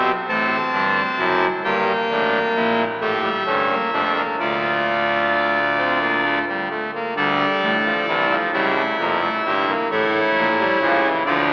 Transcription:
Already playing: B1 B2 G4
0.28 A1 A2 C4 A4 A5
0.73 G1 G2 D4
1.18 F#1 F#2 E4
1.64 G1 G2 A#3 G4 G5
2.10 A1 A2 D4
2.56 A#1 A#2 E4
3.01 A1 A2 A3 G4 E5
3.23 G3
3.46 G1 G2 A3 C#4
3.70 A#3
3.93 F1 F2 A3 D4
4.16 A#3
4.39 D1 D2 A3 F4 D5
5.78 C4
6.01 A#3
6.24 A3
6.48 G3
6.71 A3
6.95 A#3
7.16 D2 D3 G3 A4 D5
7.62 A1 A2
7.85 F3
8.07 C2 C3 E3
8.30 F3
8.53 C#2 C#3 G3 E4 E5
8.76 A3
8.99 F1 F2 A#3
9.22 A3
9.45 G1 G2 G3
9.69 A#3
9.91 A1 A2 A3 E4 C#5
10.36 A#1 A#2
10.59 G3
10.82 C#2 C#3 F3
11.04 E3
11.26 D2 D3 F3 F4 D5

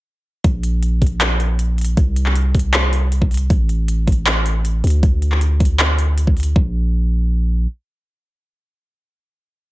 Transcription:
0.44 A#1, kick, closed hi-hat
0.63 closed hi-hat
0.83 closed hi-hat
1.02 kick, closed hi-hat
1.07 closed hi-hat
1.21 clap, closed hi-hat
1.40 closed hi-hat
1.59 closed hi-hat
1.78 closed hi-hat
1.81 closed hi-hat
1.85 closed hi-hat
1.97 C2, kick, closed hi-hat
2.16 closed hi-hat
2.26 clap
2.35 closed hi-hat
2.55 kick, closed hi-hat
2.59 closed hi-hat
2.74 clap, closed hi-hat
2.93 closed hi-hat
3.12 closed hi-hat
3.22 kick
3.31 closed hi-hat, open hi-hat
3.37 closed hi-hat
3.50 A1, kick, closed hi-hat
3.69 closed hi-hat
3.88 closed hi-hat
4.07 kick, closed hi-hat
4.12 closed hi-hat
4.27 clap, closed hi-hat
4.46 closed hi-hat
4.65 closed hi-hat
4.84 D2, closed hi-hat
4.87 closed hi-hat
4.90 closed hi-hat
5.03 kick, closed hi-hat
5.22 closed hi-hat
5.32 clap
5.41 closed hi-hat
5.60 kick, closed hi-hat
5.65 closed hi-hat
5.79 clap, closed hi-hat
5.99 closed hi-hat
6.18 closed hi-hat
6.27 kick
6.37 closed hi-hat, open hi-hat
6.43 closed hi-hat
6.56 A#1, kick

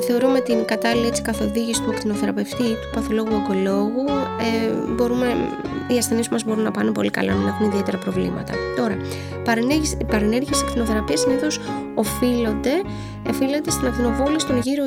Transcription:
Already playing: F#3 F#4
0.09 B3 B4
0.29 C#5
0.45 F5
0.50 F#4 D5
0.91 C#2 C#4 C#5
1.12 D5
1.34 C#4 C#5
1.73 G#1 C#4 B4
1.93 A4
2.13 C#4 G#4
2.51 C#2 G#3 C#5
2.61 B4
2.66 C#5
2.92 C#4
3.26 C#4 A4
3.31 F2 G#4
3.70 C#4
4.08 F#2 F#3 A4
4.47 C#4
4.86 C#2 F#3 G#4
5.26 C#4 G#4
5.65 F#2 C#3 F#4
6.07 C#4
6.48 F#3
6.88 C#4
7.29 F#2 F#3 G#4
7.70 F#4 A#4 C#5
7.93 F#4
8.12 C#2 C#3
8.52 F#4 A#4 C#5
8.92 F#2 C#3
9.31 F#4 A#4 C#5
9.70 C#2 C#3
10.09 F#4 A#4 C#5
10.47 C#2 C#3
10.53 C#5
10.86 C#4 F4 G#4
11.09 B4
11.26 G#1 G#3 A#4
11.66 C#4 F4 G#4
12.04 C#2 G#3 C#5
12.45 C#4 F4 G#4
12.84 G#1 G#3
13.25 C#4 F4 G#4
13.67 C#2 C#3 G#4
14.07 C#4 G#4 F5
14.26 F#4
14.35 G#4
14.39 F#4
14.47 G#1 G#3

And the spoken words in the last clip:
θεωρώ με την κατάλληλη έτσι, καθοδήγηση του ακτινοθεραπευτή, του παθολόγου ογκολόγου, ε, μπορούμε, οι ασθενείς μας μπορούν να πάνε πολύ καλά, να μην έχουν ιδιαίτερα προβλήματα. Τώρα, οι παρενέργειες ακτινοθεραπεία συνήθως οφείλονται, οφείλονται στην ακτινοβόληση των γύρω